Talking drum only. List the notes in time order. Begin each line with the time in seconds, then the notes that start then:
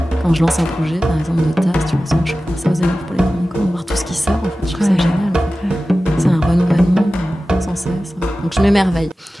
1.57 F#3
1.75 D#3
1.93 C#3
2.12 D#3
2.66 D#3
3.19 F#3
5.90 F#3
6.08 D#3
6.18 D#3
6.25 C#3
6.70 D#3
6.79 F#3
6.97 G#3
7.51 F#3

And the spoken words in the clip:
quand je lance un projet par exemple de tasse, tu vois, souvent je fais faire ça aux élèves pour les premiers cours, de voir tout ce qui sort en fait, je trouve ça génial en fait. C'est un renouvellement sans cesse. Donc je m'émerveille.